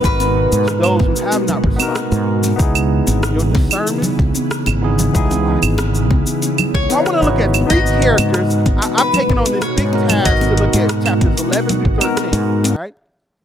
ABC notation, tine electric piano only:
X:1
M:4/4
L:1/16
Q:1/4=94
K:G#m
V:1 name="Tine electric piano"
[B,DFA] z8 z2 [B,DFA]4- [B,DFA] | [B,DEG]12- [B,DEG]2 [B,DEG]2 | [B,DEG] z8 z2 [B,DEB]2 [B,DEF]3 | [B,DFB]12- [B,DFB]2 [B,DFA]2 |
[B,DFA] z8 z2 [B,DFA]4- [B,DFA] |]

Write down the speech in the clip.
But to those who have not responded, your discernment is lacking. I want to look at three characters. I, have taken on this big task to look at chapters 11 through 13, all right?